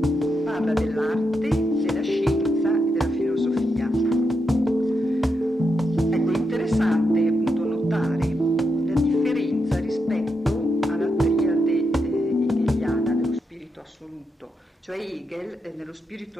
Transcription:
0.03 D4, cajon bass
0.22 A4, cajon slap
0.60 A3
0.77 cajon bass, cajon slap
0.97 A4, cajon slap
1.14 A3
1.34 cajon slap
1.51 E4, cajon bass
1.71 D4
1.89 cajon slap
2.08 G4
2.26 E4, cajon bass
2.45 D4, cajon slap
2.64 E4, cajon slap
3.01 C4, cajon bass, cajon slap
3.19 G4, cajon slap
3.38 B3, cajon slap
3.56 A3, cajon slap
3.76 cajon bass
3.94 E4, cajon bass
4.11 B3, cajon slap
4.30 cajon slap
4.49 A3 C4, cajon bass
4.67 A4, cajon slap
5.03 C4
5.24 cajon bass, cajon slap
5.41 A4, cajon slap
5.60 E3 A3
5.79 cajon slap
5.97 E4, cajon bass
6.17 C4
6.35 cajon slap
6.54 A4
6.71 A3, cajon bass
6.91 D4, cajon slap
7.10 E4
7.46 C4, cajon slap
7.65 A4, cajon slap
7.83 E3
8.02 C4, cajon slap
8.22 cajon bass
8.40 E4
8.59 C4, cajon slap
8.95 D4, cajon bass
9.14 A4
9.52 A3
9.71 cajon bass
9.89 A4
10.07 A3
10.27 cajon slap
10.45 E4, cajon bass
10.64 D4
10.83 cajon slap
11.00 G4
11.18 E4, cajon bass
11.38 D4, cajon slap
11.56 E4
11.75 cajon slap
11.94 C4, cajon bass, cajon slap
12.13 G4, cajon slap
12.32 B3
12.49 A3, cajon slap
12.68 cajon bass
12.87 E4, cajon bass
13.06 B3, cajon slap
13.24 cajon slap

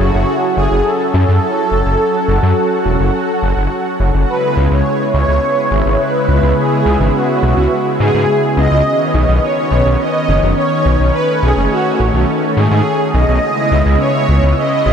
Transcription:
Already playing: F#3 C#4 E4 A4
0.00 F#1 F#4
0.14 F#1
0.57 F#1 G#4
0.71 F#1
0.85 A4
1.14 F#2
1.28 F#2
1.71 F#1
1.85 F#1
2.00 F#4
2.28 F#1
2.43 F#2
2.85 E1
3.00 F#1
3.43 F#1
3.57 F#1
4.00 F#1
4.14 F#1
4.29 C#3 G#3 B3 E4 B4
4.57 C#2
4.71 C#2 C#5
5.14 C#2 C#5
5.28 C#2
5.71 G#1
5.86 G#1
6.01 B4
6.28 C#2
6.43 C#2
6.58 G#4
6.86 C#2
7.00 G#1
7.15 F#4
7.43 B1
7.57 C#2
8.00 G#2 G#4
8.14 G#2
8.57 C#2 D#5
8.72 C#2
8.86 D#3 B3 C#4
9.14 B1
9.28 B1
9.43 C#5
9.71 B1
9.86 B1
10.00 D#5
10.28 F#1
10.43 F#1
10.57 C#5
10.85 B1
11.00 B1
11.14 A3 B4
11.43 B1 G#4
11.57 F#1
11.71 F#4
12.00 A1
12.14 B1
12.57 G#2 G#4
12.71 G#2
13.14 B1 D#5
13.28 B1
13.43 C#3 G#3 B3 E4
13.72 C#2
13.86 C#2
14.00 C#5
14.29 C#2
14.43 C#2
14.57 D#5
14.86 G#1

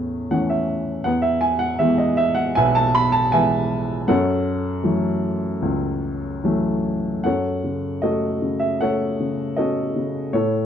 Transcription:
Already playing: E2 A2 E3 A3 C#4 E4 A4 C#5
0.31 E3 A3 C#4 F#5
0.50 E5
1.04 E2 B4 F#5
1.22 E5
1.41 G#5
1.59 F#5
1.79 E3 G#3 B3 E5
1.98 D#5
2.17 E5
2.35 F#5
2.55 B1 B4 E5 G#5
2.75 A5
2.95 B5
3.12 A5
3.32 E3 G#3 B3 B4 E5 G#5
4.08 F#2 A4 C#5 F#5
4.83 E3 F#3 A3
5.62 C#2
6.44 E3 F#3 A3
7.24 F#2 A4 C#5 F#5
7.64 C#3
8.02 A3 F#4 A4 D#5
8.42 C#3
8.60 E5
8.81 A3 A4 C#5 F#5
9.20 C#3
9.56 C#4 F#4 A4 D#5
9.96 C#3
10.33 A2 E4 A4 C#5

